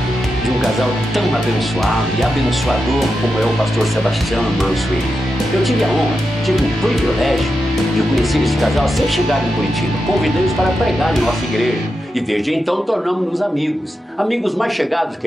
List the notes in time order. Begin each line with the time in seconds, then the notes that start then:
Already playing: B1 B2 F#3 A3 B3 A4 E5 A5
0.24 C2 C3 G3 C4 G4 G5, kick, ride
0.45 A4 A5
0.64 A1 A2 E3 A3, snare, ride
1.03 ride
1.43 E4 E5, ride
1.81 A1 A2 E3 A3 G4 G5, kick, ride
2.21 B1 B2 F#3 B3 A4 A5, kick, ride
2.62 C2 C3 G3 C4 A4 A5, ride
2.82 B4 B5
3.01 A1 A2 E3 A3 C5 C6, snare, ride
3.42 ride
3.61 B5
3.81 ride
4.20 A1 A2 E3 A3 B5, kick, ride
4.60 B1 B2 F#3 B3, kick, ride
5.00 C2 C3 G3 C4, ride
5.40 A1 A2 E3 A3 C4 C5, snare, ride
5.78 C4 C5, ride
6.15 D4 D5, ride
6.55 E4 E5, kick, ride
6.59 A1 A2 E3 A3
6.98 B1 B2 F#3 B3, kick, ride
7.38 C2 C3 G3 C4, ride
7.78 A1 A2 E3 A3, snare, ride
8.17 D2 D3 A3 D4 D5 A5, kick, ride
8.58 snare
8.77 kick
8.97 A1 A2 E3 A3 E4 C5 E5 A5, kick, crash
9.01 A3
9.37 high tom
9.47 high tom
9.57 high tom
9.67 high tom
9.77 mid tom
9.87 mid tom
9.97 mid tom
10.07 mid tom
10.17 mid tom
10.27 mid tom
10.36 mid tom
10.47 mid tom
10.56 floor tom
10.66 floor tom
10.76 floor tom
11.16 kick, crash